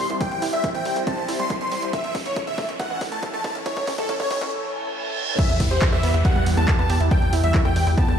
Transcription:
Already playing: riser
0.10 C2 E4, closed hi-hat
0.21 G3 G5, kick, closed hi-hat
0.31 C2 G3, closed hi-hat
0.42 C2 E4, open hi-hat
0.53 C2 E5, closed hi-hat
0.64 E4, kick, closed hi-hat
0.75 C2 E3 G5, closed hi-hat
0.85 C2 G3, open hi-hat
0.96 C2 E4, closed hi-hat
1.07 C4 A5, kick, closed hi-hat
1.18 C2
1.28 C2 E4, open hi-hat
1.39 C2 G3 C6, closed hi-hat
1.50 kick, closed hi-hat
1.61 C2 E3 C6, closed hi-hat
1.72 C2 G3, open hi-hat
1.82 C2, closed hi-hat
1.93 C#3 E5, kick, closed hi-hat
2.04 C#2, closed hi-hat
2.15 C#2 C#3, kick, open hi-hat
2.26 C#2 E4 C#5, closed hi-hat
2.36 kick, closed hi-hat
2.47 C#2 C#3 E5, closed hi-hat
2.58 C#2 A3, kick, open hi-hat
2.69 C#2 C#5, closed hi-hat
2.80 E3 F#5, kick, closed hi-hat
2.90 C#2 E3
3.01 C#2, kick, open hi-hat
3.12 C#2 A3 A5, closed hi-hat
3.23 C#3, kick, closed hi-hat
3.33 C#2 A3 A5, closed hi-hat
3.44 C#2 E4, kick, open hi-hat
3.55 C#2 C#4, closed hi-hat
3.66 E3 C#5, kick, closed hi-hat
3.77 C#2 E3, kick, closed hi-hat
3.87 C#2 C#4, kick, open hi-hat
3.98 C#2 A4, kick, closed hi-hat
4.09 C#4, kick, closed hi-hat
4.20 C#2 C#3 C#5, kick, closed hi-hat
4.31 C#2 E3, kick, open hi-hat
4.41 C#2 C#4, kick, closed hi-hat
4.52 reverse cymbal
5.39 E3 E5, kick, closed hi-hat, crash, downlifter
5.49 E2, closed hi-hat
5.60 E2 E3, kick, open hi-hat, ride
5.71 E2 G4 C5, closed hi-hat
5.82 kick, clap, closed hi-hat
5.92 E2 E3 E5, cross-stick, closed hi-hat
6.03 E2 B3, open hi-hat, ride
6.14 E2 E5, closed hi-hat
6.25 G3 F#5, kick, closed hi-hat
6.36 E2 G3, closed hi-hat
6.46 E2, open hi-hat, ride
6.57 E2 B3 A5, cross-stick, closed hi-hat
6.68 E3, kick, clap, closed hi-hat
6.79 E2 B3 A5, closed hi-hat
6.90 E2 G4, open hi-hat, ride
7.00 E2 E4, closed hi-hat
7.11 G3 G5, kick, closed hi-hat
7.22 E2 G3, closed hi-hat
7.33 E2 E4, open hi-hat, ride
7.44 E2 E5, closed hi-hat
7.54 E4, kick, clap, closed hi-hat
7.65 E2 E3 G5, cross-stick, closed hi-hat
7.76 E2 G3, open hi-hat, ride
7.87 E2 E4, open hi-hat
7.98 B3 A5, kick, closed hi-hat
8.08 E2, cross-stick, closed hi-hat

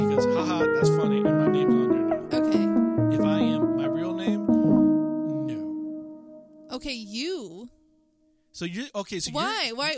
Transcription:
Already playing: G#2 D#3 G#3 G#4
0.17 B3 B4
0.39 D#4
0.60 A#4
0.82 D#3 G#4
1.03 G#3
1.25 D#3 D#4
1.46 G#3 F#4
1.68 A#3
1.90 E4
2.11 D#5
2.33 D#4
2.54 G#3 E4
2.76 A#3
2.98 A#2 D#4
3.19 G#3 D#4
3.41 A#3
3.62 E4
3.84 D#5
4.27 G#3
4.48 A#3 D#4
4.64 D#3 G#3
4.70 B3 D#4
4.76 D#4

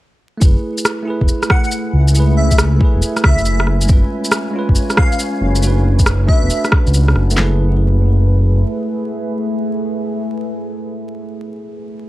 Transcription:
0.38 F#1 A3 E4 E5 G#5 B5, shaker
0.42 G#4 B4, kick
0.78 shaker
0.85 cross-stick, shaker
1.03 A3 E4
1.08 G#4 B4
1.21 E1, kick
1.28 shaker
1.43 cross-stick, shaker
1.50 F#5, kick, cross-stick
1.64 F#5, shaker
1.71 shaker
1.93 C#2
2.08 A3, shaker
2.14 E4 G#4, shaker
2.20 B4
2.37 E5
2.51 E5, kick, shaker
2.58 cross-stick, shaker
2.76 A3 E4
2.81 G#4 B4, kick
2.94 E1
3.02 shaker
3.16 cross-stick, shaker
3.24 C#2 E5, kick, cross-stick
3.38 F#1, shaker
3.45 shaker
3.60 cross-stick
3.67 F#1, cross-stick
3.81 G#3, shaker
3.88 F#1 C#4 F4 B4 C#5 F5 G#5 C#6, kick, shaker
3.93 B4
4.25 shaker
4.32 cross-stick, shaker
4.51 G#3 C#4
4.56 F4 B4
4.69 F#1, kick
4.75 shaker
4.90 cross-stick, shaker
4.97 F5, kick, cross-stick
5.12 F5, shaker
5.19 shaker
5.41 F#1
5.55 A3, shaker
5.62 D4 F#4 F#5 A5, shaker
5.67 B4
5.99 kick, shaker
6.06 cross-stick, shaker
6.24 A3 D4 E5
6.29 F#4 B4, kick
6.42 E1
6.50 shaker
6.65 cross-stick, shaker
6.72 kick, cross-stick
6.87 C#2, shaker
6.94 C#2, shaker
7.08 cross-stick
7.15 F#1, cross-stick
7.30 A3, shaker
7.36 F#1 A3 E4 G#4 B4 E5, snare, clap
7.44 B4

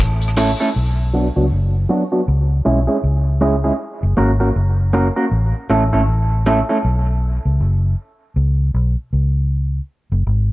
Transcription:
0.00 A1
0.22 closed hi-hat
0.37 A3 C#4 E4 A4, open hi-hat
0.60 A3 C#4 E4 A4
0.76 B1
1.14 F#3 B3 D4 F#4
1.36 C#2 F#3 B3 D4 F#4
1.52 F#1
1.89 F#3 B3 D4 F#4
2.12 F#3 B3 D4 F#4
2.28 C#2
2.65 B1 G#3 C#4 E4 G#4
2.87 G#3 C#4 E4 G#4
3.04 C#2
3.41 G#3 C#4 E4 G#4
3.64 G#3 C#4 E4 G#4
4.03 F#1
4.17 G#1 A#3 C#4 F#4 A#4
4.40 A#3 C#4 F#4 A#4
4.56 F#1
4.93 A#3 C#4 F#4 A#4
5.16 A#3 C#4 F#4 A#4
5.31 A1
5.70 A1 A3 C#4 E4 A4
5.93 G#1 A3 C#4 E4 A4
6.08 A1
6.46 A3 C#4 E4 A4
6.69 A3 C#4 E4 A4
6.85 B1
7.45 C#2
7.60 F#1
8.36 C#2
8.74 B1
9.13 C#2
10.12 F#1
10.27 G#1

